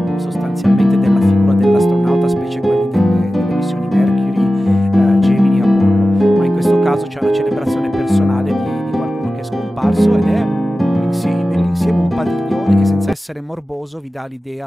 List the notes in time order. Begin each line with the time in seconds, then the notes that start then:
Already playing: F3 A#3 D4
0.07 D3
0.35 F3 A#3 D4
0.64 C3 G3 A#3 E4
0.79 G3 A#3 E4
1.05 G3 A#3 E4
1.21 G2
1.62 C4 F4 G#4
1.79 F3
2.06 C4 F4 G#4
2.36 C3
2.63 C4 F4 G#4
2.94 G2 F3 B3 D4
3.34 F3 B3 D4
3.51 D3
3.91 G3 A#3 E4
4.08 C3
4.36 G3 A#3 E4
4.66 G2
4.93 G3 A#3 E4
5.22 C3 G3 A#3 E4
5.38 G3 A#3 E4
5.63 G3 A#3 E4
5.80 G2
6.20 C4 D#4 G#4
6.36 F3
6.64 C4 D#4 G#4
6.94 C3
7.21 C4 D#4 G#4
7.51 C3 C4 E4 G4
7.66 C4 E4 G4
7.93 C4 E4 G4
8.09 G2
8.49 A#3 C4 G4
8.66 D#3
8.93 A#3 C4 G4
9.23 A#2
9.52 A#3 C4 G4
9.82 F2 D#3 G#3 C4
9.96 D#3 G#3 C4
10.22 D#3 G#3 C4
10.38 C3
10.79 F3 A#3 C#4
10.95 A#2
11.23 F3 A#3 C#4
11.54 F2
11.80 F3 A#3 C#4
12.11 C3 A#3 E4 G4
12.25 A#3 E4 G4
12.50 A#3 E4 G4
12.66 G2
13.08 G#3 C4 G4